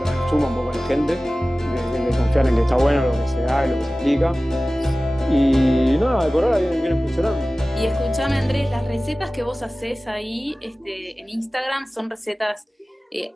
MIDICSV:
0, 0, Header, 1, 3, 480
1, 0, Start_track
1, 0, Key_signature, 1, "major"
1, 0, Tempo, 685714
1, 35, Time_signature, 4, 2, 24, 8
1, 9323, End_track
2, 0, Start_track
2, 0, Title_t, "Steel-string acoustic guitar"
2, 0, Program_c, 0, 25
2, 36, Note_on_c, 0, 41, 84
2, 47, Note_on_c, 0, 48, 85
2, 47, Note_on_c, 0, 57, 94
2, 48, Note_on_c, 0, 60, 95
2, 50, Note_on_c, 0, 53, 82
2, 54, Note_on_c, 0, 65, 98
2, 264, Note_off_c, 0, 53, 0
2, 273, Note_on_c, 0, 53, 58
2, 275, Note_off_c, 0, 41, 0
2, 276, Note_off_c, 0, 57, 0
2, 276, Note_off_c, 0, 60, 0
2, 280, Note_off_c, 0, 48, 0
2, 281, Note_off_c, 0, 65, 0
2, 284, Note_on_c, 0, 57, 60
2, 284, Note_on_c, 0, 60, 64
2, 290, Note_on_c, 0, 65, 67
2, 508, Note_off_c, 0, 53, 0
2, 509, Note_on_c, 0, 41, 70
2, 510, Note_off_c, 0, 57, 0
2, 511, Note_off_c, 0, 60, 0
2, 511, Note_off_c, 0, 65, 0
2, 511, Note_on_c, 0, 48, 78
2, 517, Note_on_c, 0, 53, 75
2, 518, Note_on_c, 0, 57, 73
2, 519, Note_on_c, 0, 60, 85
2, 519, Note_on_c, 0, 65, 80
2, 619, Note_off_c, 0, 65, 0
2, 627, Note_on_c, 0, 65, 52
2, 628, Note_off_c, 0, 60, 0
2, 631, Note_off_c, 0, 41, 0
2, 632, Note_off_c, 0, 48, 0
2, 634, Note_off_c, 0, 57, 0
2, 635, Note_off_c, 0, 53, 0
2, 637, Note_on_c, 0, 60, 49
2, 642, Note_on_c, 0, 57, 47
2, 648, Note_on_c, 0, 53, 40
2, 746, Note_off_c, 0, 53, 0
2, 750, Note_off_c, 0, 65, 0
2, 753, Note_off_c, 0, 57, 0
2, 755, Note_off_c, 0, 60, 0
2, 755, Note_on_c, 0, 53, 74
2, 761, Note_on_c, 0, 57, 77
2, 764, Note_on_c, 0, 60, 74
2, 776, Note_on_c, 0, 65, 73
2, 864, Note_off_c, 0, 65, 0
2, 872, Note_on_c, 0, 65, 50
2, 873, Note_off_c, 0, 53, 0
2, 877, Note_off_c, 0, 57, 0
2, 878, Note_off_c, 0, 60, 0
2, 885, Note_on_c, 0, 57, 49
2, 886, Note_on_c, 0, 60, 47
2, 895, Note_on_c, 0, 53, 41
2, 1100, Note_off_c, 0, 65, 0
2, 1108, Note_off_c, 0, 60, 0
2, 1109, Note_on_c, 0, 65, 59
2, 1113, Note_off_c, 0, 57, 0
2, 1115, Note_off_c, 0, 53, 0
2, 1117, Note_on_c, 0, 60, 56
2, 1121, Note_on_c, 0, 57, 55
2, 1124, Note_on_c, 0, 53, 48
2, 1228, Note_off_c, 0, 53, 0
2, 1230, Note_off_c, 0, 65, 0
2, 1234, Note_off_c, 0, 60, 0
2, 1236, Note_off_c, 0, 57, 0
2, 1236, Note_on_c, 0, 53, 65
2, 1245, Note_on_c, 0, 57, 59
2, 1249, Note_on_c, 0, 60, 63
2, 1254, Note_on_c, 0, 65, 68
2, 1339, Note_off_c, 0, 65, 0
2, 1348, Note_on_c, 0, 65, 59
2, 1351, Note_off_c, 0, 60, 0
2, 1354, Note_off_c, 0, 53, 0
2, 1354, Note_off_c, 0, 57, 0
2, 1359, Note_on_c, 0, 60, 50
2, 1363, Note_on_c, 0, 57, 55
2, 1369, Note_on_c, 0, 53, 49
2, 1469, Note_off_c, 0, 65, 0
2, 1475, Note_off_c, 0, 60, 0
2, 1477, Note_off_c, 0, 57, 0
2, 1480, Note_off_c, 0, 53, 0
2, 1480, Note_on_c, 0, 41, 85
2, 1491, Note_on_c, 0, 57, 87
2, 1492, Note_on_c, 0, 53, 76
2, 1492, Note_on_c, 0, 60, 79
2, 1497, Note_on_c, 0, 65, 78
2, 1701, Note_off_c, 0, 53, 0
2, 1710, Note_off_c, 0, 57, 0
2, 1710, Note_on_c, 0, 53, 68
2, 1713, Note_off_c, 0, 60, 0
2, 1715, Note_off_c, 0, 41, 0
2, 1718, Note_off_c, 0, 65, 0
2, 1719, Note_on_c, 0, 57, 65
2, 1721, Note_on_c, 0, 60, 59
2, 1727, Note_on_c, 0, 65, 74
2, 1947, Note_on_c, 0, 48, 82
2, 1950, Note_off_c, 0, 53, 0
2, 1952, Note_off_c, 0, 57, 0
2, 1953, Note_off_c, 0, 60, 0
2, 1955, Note_on_c, 0, 55, 85
2, 1957, Note_on_c, 0, 52, 83
2, 1958, Note_off_c, 0, 65, 0
2, 1961, Note_on_c, 0, 60, 94
2, 1966, Note_on_c, 0, 64, 97
2, 2180, Note_off_c, 0, 52, 0
2, 2184, Note_off_c, 0, 55, 0
2, 2188, Note_off_c, 0, 48, 0
2, 2188, Note_on_c, 0, 52, 61
2, 2190, Note_off_c, 0, 60, 0
2, 2193, Note_on_c, 0, 55, 57
2, 2197, Note_off_c, 0, 64, 0
2, 2199, Note_on_c, 0, 60, 59
2, 2211, Note_on_c, 0, 64, 66
2, 2429, Note_off_c, 0, 52, 0
2, 2431, Note_off_c, 0, 55, 0
2, 2433, Note_off_c, 0, 64, 0
2, 2434, Note_off_c, 0, 60, 0
2, 2435, Note_on_c, 0, 48, 69
2, 2436, Note_on_c, 0, 52, 70
2, 2441, Note_on_c, 0, 64, 80
2, 2442, Note_on_c, 0, 55, 72
2, 2442, Note_on_c, 0, 60, 74
2, 2541, Note_off_c, 0, 64, 0
2, 2550, Note_off_c, 0, 60, 0
2, 2550, Note_on_c, 0, 64, 57
2, 2552, Note_off_c, 0, 48, 0
2, 2553, Note_off_c, 0, 52, 0
2, 2556, Note_off_c, 0, 55, 0
2, 2558, Note_on_c, 0, 60, 43
2, 2567, Note_on_c, 0, 55, 42
2, 2664, Note_on_c, 0, 52, 66
2, 2669, Note_off_c, 0, 55, 0
2, 2669, Note_off_c, 0, 64, 0
2, 2673, Note_off_c, 0, 60, 0
2, 2678, Note_on_c, 0, 55, 67
2, 2682, Note_on_c, 0, 60, 71
2, 2684, Note_on_c, 0, 64, 69
2, 2783, Note_off_c, 0, 64, 0
2, 2786, Note_off_c, 0, 52, 0
2, 2792, Note_on_c, 0, 64, 53
2, 2793, Note_off_c, 0, 55, 0
2, 2795, Note_off_c, 0, 60, 0
2, 2804, Note_on_c, 0, 60, 54
2, 2812, Note_on_c, 0, 55, 36
2, 3027, Note_off_c, 0, 64, 0
2, 3035, Note_on_c, 0, 64, 57
2, 3036, Note_off_c, 0, 60, 0
2, 3040, Note_off_c, 0, 55, 0
2, 3048, Note_on_c, 0, 60, 56
2, 3057, Note_on_c, 0, 55, 49
2, 3152, Note_off_c, 0, 64, 0
2, 3153, Note_off_c, 0, 55, 0
2, 3153, Note_on_c, 0, 52, 66
2, 3158, Note_off_c, 0, 60, 0
2, 3162, Note_on_c, 0, 55, 63
2, 3166, Note_on_c, 0, 60, 71
2, 3176, Note_on_c, 0, 64, 71
2, 3264, Note_off_c, 0, 64, 0
2, 3270, Note_off_c, 0, 52, 0
2, 3272, Note_on_c, 0, 64, 60
2, 3275, Note_off_c, 0, 55, 0
2, 3277, Note_off_c, 0, 60, 0
2, 3285, Note_on_c, 0, 60, 49
2, 3291, Note_on_c, 0, 55, 49
2, 3380, Note_off_c, 0, 55, 0
2, 3382, Note_on_c, 0, 48, 83
2, 3387, Note_off_c, 0, 60, 0
2, 3388, Note_on_c, 0, 52, 87
2, 3388, Note_on_c, 0, 55, 85
2, 3390, Note_off_c, 0, 64, 0
2, 3395, Note_on_c, 0, 60, 76
2, 3401, Note_on_c, 0, 64, 82
2, 3620, Note_off_c, 0, 52, 0
2, 3625, Note_off_c, 0, 48, 0
2, 3625, Note_off_c, 0, 55, 0
2, 3628, Note_on_c, 0, 52, 65
2, 3631, Note_off_c, 0, 60, 0
2, 3633, Note_on_c, 0, 55, 58
2, 3634, Note_off_c, 0, 64, 0
2, 3641, Note_on_c, 0, 60, 60
2, 3645, Note_on_c, 0, 64, 67
2, 3747, Note_off_c, 0, 64, 0
2, 3748, Note_off_c, 0, 52, 0
2, 3750, Note_off_c, 0, 55, 0
2, 3754, Note_off_c, 0, 60, 0
2, 3756, Note_on_c, 0, 64, 47
2, 3763, Note_on_c, 0, 60, 40
2, 3773, Note_on_c, 0, 55, 41
2, 3868, Note_on_c, 0, 48, 75
2, 3869, Note_off_c, 0, 55, 0
2, 3871, Note_off_c, 0, 60, 0
2, 3872, Note_off_c, 0, 64, 0
2, 3873, Note_on_c, 0, 52, 89
2, 3877, Note_on_c, 0, 55, 86
2, 3879, Note_on_c, 0, 60, 86
2, 3885, Note_on_c, 0, 64, 80
2, 4098, Note_off_c, 0, 52, 0
2, 4100, Note_off_c, 0, 55, 0
2, 4106, Note_off_c, 0, 60, 0
2, 4106, Note_on_c, 0, 52, 55
2, 4108, Note_off_c, 0, 48, 0
2, 4108, Note_on_c, 0, 55, 59
2, 4115, Note_on_c, 0, 60, 54
2, 4116, Note_off_c, 0, 64, 0
2, 4123, Note_on_c, 0, 64, 61
2, 4336, Note_off_c, 0, 52, 0
2, 4341, Note_off_c, 0, 55, 0
2, 4341, Note_on_c, 0, 48, 66
2, 4345, Note_on_c, 0, 52, 71
2, 4347, Note_off_c, 0, 64, 0
2, 4349, Note_off_c, 0, 60, 0
2, 4349, Note_on_c, 0, 55, 61
2, 4355, Note_on_c, 0, 64, 73
2, 4357, Note_on_c, 0, 60, 84
2, 4446, Note_off_c, 0, 64, 0
2, 4455, Note_on_c, 0, 64, 46
2, 4459, Note_off_c, 0, 60, 0
2, 4464, Note_off_c, 0, 48, 0
2, 4466, Note_off_c, 0, 52, 0
2, 4467, Note_on_c, 0, 60, 46
2, 4468, Note_off_c, 0, 55, 0
2, 4481, Note_on_c, 0, 55, 38
2, 4571, Note_on_c, 0, 52, 65
2, 4576, Note_off_c, 0, 55, 0
2, 4577, Note_off_c, 0, 60, 0
2, 4581, Note_off_c, 0, 64, 0
2, 4585, Note_on_c, 0, 55, 67
2, 4586, Note_on_c, 0, 60, 72
2, 4595, Note_on_c, 0, 64, 76
2, 4693, Note_off_c, 0, 64, 0
2, 4699, Note_off_c, 0, 52, 0
2, 4702, Note_on_c, 0, 64, 51
2, 4703, Note_off_c, 0, 60, 0
2, 4706, Note_off_c, 0, 55, 0
2, 4711, Note_on_c, 0, 60, 45
2, 4719, Note_on_c, 0, 55, 41
2, 4941, Note_off_c, 0, 64, 0
2, 4947, Note_off_c, 0, 60, 0
2, 4949, Note_on_c, 0, 64, 55
2, 4953, Note_off_c, 0, 55, 0
2, 4956, Note_on_c, 0, 60, 46
2, 4960, Note_on_c, 0, 55, 49
2, 5062, Note_on_c, 0, 52, 59
2, 5066, Note_off_c, 0, 55, 0
2, 5068, Note_off_c, 0, 64, 0
2, 5071, Note_off_c, 0, 60, 0
2, 5075, Note_on_c, 0, 55, 62
2, 5082, Note_on_c, 0, 60, 58
2, 5085, Note_on_c, 0, 64, 70
2, 5175, Note_off_c, 0, 64, 0
2, 5184, Note_off_c, 0, 52, 0
2, 5184, Note_on_c, 0, 64, 58
2, 5187, Note_off_c, 0, 60, 0
2, 5191, Note_off_c, 0, 55, 0
2, 5195, Note_on_c, 0, 60, 47
2, 5206, Note_on_c, 0, 55, 38
2, 5305, Note_off_c, 0, 55, 0
2, 5305, Note_off_c, 0, 64, 0
2, 5305, Note_on_c, 0, 48, 73
2, 5308, Note_on_c, 0, 52, 70
2, 5311, Note_off_c, 0, 60, 0
2, 5313, Note_on_c, 0, 55, 80
2, 5316, Note_on_c, 0, 64, 81
2, 5318, Note_on_c, 0, 60, 81
2, 5542, Note_off_c, 0, 52, 0
2, 5546, Note_off_c, 0, 48, 0
2, 5550, Note_off_c, 0, 55, 0
2, 5550, Note_on_c, 0, 52, 55
2, 5552, Note_off_c, 0, 60, 0
2, 5552, Note_off_c, 0, 64, 0
2, 5558, Note_on_c, 0, 55, 58
2, 5561, Note_on_c, 0, 60, 62
2, 5566, Note_on_c, 0, 64, 65
2, 5746, Note_off_c, 0, 55, 0
2, 5752, Note_off_c, 0, 52, 0
2, 5755, Note_on_c, 0, 55, 71
2, 5794, Note_off_c, 0, 60, 0
2, 5797, Note_off_c, 0, 64, 0
2, 5806, Note_on_c, 0, 59, 83
2, 5846, Note_on_c, 0, 62, 78
2, 5888, Note_on_c, 0, 69, 82
2, 8742, Note_off_c, 0, 55, 0
2, 8768, Note_off_c, 0, 59, 0
2, 8788, Note_off_c, 0, 62, 0
2, 8808, Note_off_c, 0, 69, 0
2, 9323, End_track
3, 0, Start_track
3, 0, Title_t, "Fingered electric bass"
3, 0, Program_c, 1, 33
3, 32, Note_on_c, 1, 29, 94
3, 865, Note_off_c, 1, 29, 0
3, 989, Note_on_c, 1, 29, 77
3, 1407, Note_off_c, 1, 29, 0
3, 1465, Note_on_c, 1, 35, 77
3, 1884, Note_off_c, 1, 35, 0
3, 1956, Note_on_c, 1, 36, 108
3, 2786, Note_off_c, 1, 36, 0
3, 2917, Note_on_c, 1, 36, 77
3, 3330, Note_off_c, 1, 36, 0
3, 3394, Note_on_c, 1, 36, 84
3, 3808, Note_off_c, 1, 36, 0
3, 3869, Note_on_c, 1, 36, 94
3, 4702, Note_off_c, 1, 36, 0
3, 4833, Note_on_c, 1, 36, 73
3, 5247, Note_off_c, 1, 36, 0
3, 5309, Note_on_c, 1, 36, 71
3, 5725, Note_off_c, 1, 36, 0
3, 5789, Note_on_c, 1, 31, 82
3, 8731, Note_off_c, 1, 31, 0
3, 9323, End_track
0, 0, End_of_file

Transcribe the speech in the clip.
también suma un poco a la gente, de, de confiar en que está bueno lo que se da y lo que se explica. Y nada, por ahora vienen, vienen funcionando. Y escúchame, Andrés, las recetas que vos haces ahí este, en Instagram son recetas, eh,